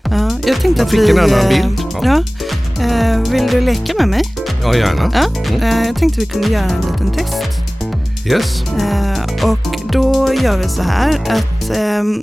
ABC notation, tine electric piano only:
X:1
M:4/4
L:1/16
Q:"Swing 16ths" 1/4=122
K:Ddor
V:1 name="Tine electric piano"
z3 [DEFAc] z2 [DEFAe] [DEFAc] [DEFAc] z2 [DEFAB] z2 [DEFAc] z | z3 [^CEGA^c] z2 [CEGAe] [CEGAc]4 [CEGAc] z4 | z3 [DEFAc] z2 [DEFAe] [DEFAc] [DEFAc] z2 [DEFAB] z2 [DEFAc] z | z3 [^CEGA^c] z2 [CEGAe] [CEGAc]4 [CEGAc] z4 |
z3 [DEFAc] z2 [DEFAe] [DEFAc] [DEFAc] z2 [DEFAB] z2 [DEFAc] z | z3 [^CEGA^c] z2 [CEGAe] [CEGAc]4 [CEGAc] z4 |]